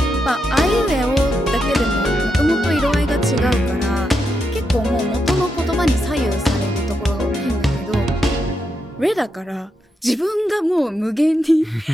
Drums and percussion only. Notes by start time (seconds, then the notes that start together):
0.14 closed hi-hat
0.28 closed hi-hat
0.44 closed hi-hat
0.58 kick, snare, clap
0.73 closed hi-hat
0.88 closed hi-hat
1.03 closed hi-hat
1.17 kick, closed hi-hat
1.32 closed hi-hat
1.46 closed hi-hat
1.61 closed hi-hat
1.76 kick, snare, clap
1.91 closed hi-hat
2.05 closed hi-hat
2.20 closed hi-hat
2.35 kick, closed hi-hat
2.49 closed hi-hat
2.64 closed hi-hat
2.79 closed hi-hat
2.94 kick, high tom
3.23 mid tom
3.38 floor tom
3.52 kick, closed hi-hat
3.68 closed hi-hat
3.82 closed hi-hat
3.96 closed hi-hat
4.11 kick, snare, clap
4.26 closed hi-hat
4.41 closed hi-hat
4.55 closed hi-hat
4.70 kick, closed hi-hat
4.85 closed hi-hat
4.99 closed hi-hat
5.14 closed hi-hat
5.28 kick, snare, clap
5.43 closed hi-hat
5.58 closed hi-hat
5.73 closed hi-hat
5.88 kick, closed hi-hat
6.03 closed hi-hat
6.17 closed hi-hat
6.32 closed hi-hat
6.46 kick, snare, clap
6.61 closed hi-hat
6.76 closed hi-hat
6.90 closed hi-hat
7.05 kick, closed hi-hat
7.20 closed hi-hat
7.34 closed hi-hat
7.50 closed hi-hat
7.64 kick, snare
7.94 mid tom
8.08 floor tom
8.23 kick, snare, crash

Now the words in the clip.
ぱ「あいうえお」だけでもうん。もともと色合いが違うから、結構もう元の言葉に左右されるところが大きいんだけど、レだから自分がもう無限に